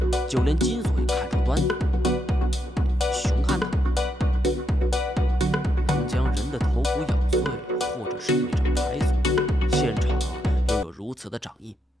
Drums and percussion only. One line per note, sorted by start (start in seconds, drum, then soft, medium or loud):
0.13 open hi-hat medium
0.37 kick loud
0.61 open hi-hat medium
0.85 kick loud
1.09 open hi-hat medium
1.33 kick loud
1.57 open hi-hat medium
1.70 cross-stick medium
1.81 kick loud
2.05 open hi-hat medium
2.29 kick loud
2.53 open hi-hat medium
2.77 kick loud
3.01 open hi-hat medium
3.25 kick loud
3.49 open hi-hat medium
3.62 cross-stick medium
3.73 kick loud
3.97 open hi-hat medium
4.21 kick loud
4.45 open hi-hat medium
4.69 kick loud
4.93 open hi-hat medium
5.17 kick loud
5.41 open hi-hat medium
5.54 cross-stick medium
5.65 kick loud
5.89 open hi-hat medium
6.13 kick loud
6.37 open hi-hat medium
6.61 kick loud
6.85 open hi-hat medium
7.09 kick loud
7.33 open hi-hat medium
7.46 cross-stick medium
7.81 open hi-hat medium
8.29 open hi-hat medium
8.53 kick loud
8.77 open hi-hat medium
9.01 kick loud
9.25 open hi-hat medium
9.38 cross-stick medium
9.49 kick loud
9.73 open hi-hat medium
9.97 kick loud
10.21 open hi-hat medium
10.45 kick loud
10.69 open hi-hat medium